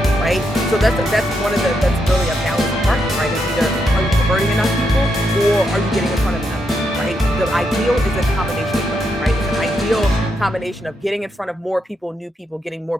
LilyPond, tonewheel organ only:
\new Staff \with { instrumentName = "Tonewheel organ" } { \time 4/4 \key d \major \tempo 4 = 117 g'8 r8 fis'8 e'8 fis'4. r8 | r4 c''8 b'8 a'8 b'8 b'8 cis''8~ | cis''2. r4 | r4 d''8 b'8 a'4 fis'4 |
g'2. r8 cis'8 | r1 | }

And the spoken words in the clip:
right? So that's that's one of the that's really a balance of marketing right is either are you converting enough people or are you getting in front of enough people right? The ideal is a combination of both right? It's an ideal combination of getting in front of more people new people getting more